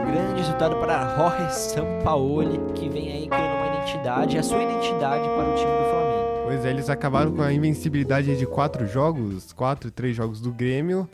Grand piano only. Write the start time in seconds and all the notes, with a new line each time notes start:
Already playing: F#3
0.00 A#2 C4
0.06 D#4 F#4
2.35 F3 A3
2.40 C#4 D#4
2.46 G#4
4.16 F3 A#3 C4 C#4 G#4
5.36 C4 D#4 A#4
7.13 F3 G#3 B3 D#4 F4
8.05 G#4
8.28 B4
8.51 C#5
8.73 D#5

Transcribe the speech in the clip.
Grande resultado para Jorge Sampaoli, que vem aí criando uma identidade, a sua identidade para o time do Flamengo. Pois é, eles acabaram com a invencibilidade de quatro jogos, quatro, três jogos do Grêmio